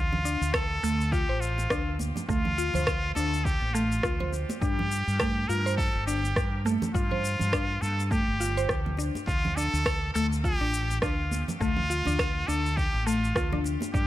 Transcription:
Already playing: D2 F4
0.13 low conga
0.25 D4, shaker
0.41 D2, shaker
0.53 A4, kick, cross-stick, claves, shaker
0.83 D2 A3, shaker
1.01 shaker
1.12 F4 G4, kick, shaker
1.29 A1 C5
1.40 F4, shaker
1.58 muted conga, shaker
1.70 D4, kick, cross-stick, shaker
1.99 high conga, shaker
2.16 muted conga, low conga, shaker
2.28 D2 A3 F4, kick, shaker
2.45 low conga
2.58 F4, shaker
2.74 D2 C5, low conga, shaker
2.87 kick, cross-stick, claves, shaker
3.15 D2 D4 A4, muted conga, shaker
3.34 shaker
3.44 G4, kick, shaker
3.61 A1, high conga
3.74 A3 F4, shaker
3.92 shaker
4.03 F4, kick, cross-stick, shaker
4.20 C5, muted conga, low conga
4.32 muted conga, shaker
4.49 muted conga, high conga, shaker
4.61 G2 D4 G4, kick, shaker
4.79 low conga
4.91 shaker
5.07 G2, shaker
5.20 A3, kick, cross-stick, claves, shaker
5.48 G2 F4 A#4, shaker
5.66 C5, shaker
5.77 A4, kick, shaker
5.95 G1
6.06 D4 G4, shaker
6.24 muted conga, shaker
6.36 G2, kick, cross-stick, shaker
6.65 A3, high conga, shaker
6.82 muted conga, low conga, shaker
6.94 G2 F4, kick, shaker
7.11 C5, low conga
7.25 shaker
7.39 G2, low conga, shaker
7.53 D4, kick, cross-stick, claves, shaker
7.81 G2 A4, muted conga, high conga, shaker
8.00 shaker
8.04 A4
8.10 A3 G4, kick, shaker
8.27 G1, high conga
8.40 F4, shaker
8.57 C5, shaker
8.69 D2, kick, cross-stick, shaker
8.86 muted conga, low conga
8.97 D4, muted conga, shaker
9.15 muted conga, high conga, shaker
9.27 D2 F4, kick, shaker
9.45 low conga
9.56 D4 A4, shaker
9.73 D2, shaker
9.86 kick, cross-stick, claves, shaker
10.14 D2 A3 A4, shaker
10.33 shaker
10.43 F4 G4, kick, shaker
10.61 A1 D4
10.74 shaker
10.91 muted conga, shaker
11.02 D4 F4, kick, cross-stick, shaker
11.31 high conga, shaker
11.48 muted conga, low conga, shaker
11.60 D2 A3 F4, kick, shaker
11.77 low conga
11.90 F4, shaker
12.06 D2 D4, low conga, shaker
12.19 kick, cross-stick, claves, shaker
12.47 D2 D4 A4, muted conga, shaker
12.66 shaker
12.76 G4, kick, shaker
12.94 A1, high conga
13.06 A3 F4, shaker
13.24 shaker
13.35 D2 F4, kick, cross-stick, shaker
13.52 D4, muted conga, low conga
13.64 muted conga, shaker
13.81 muted conga, high conga, shaker
13.94 G2 D4 G4, kick, shaker

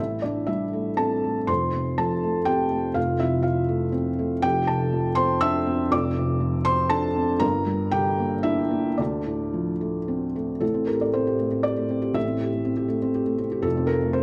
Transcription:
Already playing: A1 A3 E5
0.00 A2 E4
0.22 E3 D4 D5
0.47 G3 E4 E5
0.73 A3
0.97 C4 A4 A5
1.24 A3
1.47 F1 F2 C5 C6
1.73 C3
1.98 F3 A4 A5
2.23 A3
2.45 C4 G4 G5
2.71 A3
2.94 F1 F2 F4 F5
3.20 C3 E4 E5
3.43 F3 F4 F5
3.69 A3
3.92 C4
4.19 A3
4.42 F1 F2 G4 G5
4.67 C3 A4 A5
4.93 F3
5.15 C4 C5 C6
5.41 D4 E5 E6
5.66 C4
5.91 F1 F2 D5 D6
6.17 C3
6.40 F3
6.65 C4 C5 C6
6.90 D4 A4 A5
7.16 C4
7.40 G1 G2 A#4 A#5
7.66 G3
7.91 D3 G4 G5
8.19 A#3
8.43 D4 E4 E5
8.71 A#3
8.98 D2 D4 D5
9.27 A2
9.54 F3
9.81 A3
10.08 C4
10.36 A3
10.60 A1 A2 A4
10.74 C4
10.87 G4 A#4
11.01 A3 D5
11.14 C4 C5
11.27 G4
11.39 A3
11.51 C4
11.63 G4 D5
11.77 A3
11.90 C4
12.02 G4
12.14 A1 A2 E5
12.27 C4
12.40 G4
12.52 A3
12.65 C4
12.77 G4
12.88 A3
13.02 C4
13.15 G4
13.26 A3
13.38 C4
13.52 G4
13.62 F1 F2 A4
13.77 C4
13.87 F4 A#4
14.02 A3
14.13 C4 C5

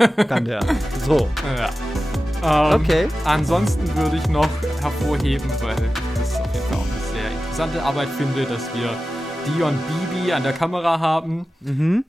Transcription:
0.59 E1 G3 B3 C#4 E4 G4 C#5 F#5, kick, closed hi-hat
0.63 B4
0.81 closed hi-hat
0.91 closed hi-hat
0.95 closed hi-hat
1.00 closed hi-hat
1.19 E1 B3 E4 G4 C#5 A5, kick, closed hi-hat
1.38 clap, closed hi-hat
1.57 closed hi-hat
1.67 closed hi-hat
1.71 closed hi-hat
1.76 closed hi-hat
1.94 E1 G3 B3 C#4 E4 F#4 G4 B4 C#5 F#5, open hi-hat
2.12 A1 A3 C#4 E4 G4 C#5 G5, kick, closed hi-hat
2.33 closed hi-hat
2.43 closed hi-hat
2.48 closed hi-hat
2.52 closed hi-hat
2.72 A1 A3 E4 G4 C#5 B5, kick, closed hi-hat
2.91 clap, closed hi-hat
3.10 closed hi-hat
3.20 closed hi-hat
3.24 closed hi-hat
3.29 closed hi-hat
3.39 kick
3.47 A2 A3 C#4 E4 G4 C#5 G5, open hi-hat
3.65 D2 A3 B3 D4 E4 F#4 A4 D5 F#5, kick, closed hi-hat
3.69 B4
3.86 closed hi-hat
3.96 F#5, closed hi-hat
4.01 closed hi-hat
4.05 closed hi-hat
4.24 D2 B3 E4 A4 D5 B5, kick, closed hi-hat
4.34 D5
4.44 clap, closed hi-hat
4.63 B4, closed hi-hat
4.73 closed hi-hat
4.77 closed hi-hat
4.82 closed hi-hat
5.00 B1 A3 B3 D4 F#4 A4 B4 D5 F#5, open hi-hat
5.18 B1 A3 B3 D4 F#4 A4 D5 F#5, kick, closed hi-hat
5.22 B4
5.39 closed hi-hat
5.49 D5, closed hi-hat
5.54 closed hi-hat
5.58 closed hi-hat
5.77 B1 B3 F#4 A4 D5 B5, kick, closed hi-hat
5.96 clap, closed hi-hat
6.16 B1 B3 F#4 A4 D5 B5, closed hi-hat
6.26 closed hi-hat
6.30 closed hi-hat
6.35 E5, closed hi-hat
6.45 kick
6.54 B1 B3 F#4 A4 B4 D5 B5, open hi-hat
6.70 E1 G3 B3 C#4 E4 G4 C#5 F#5, kick, crash
6.74 B4 F#5

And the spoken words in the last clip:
kann der. So. Ja. Ähm, Okay. Ansonsten würde ich noch hervorheben, weil ich das auf jeden Fall auch eine sehr interessante Arbeit finde, dass wir Dion Bibi an der Kamera haben. Mhm.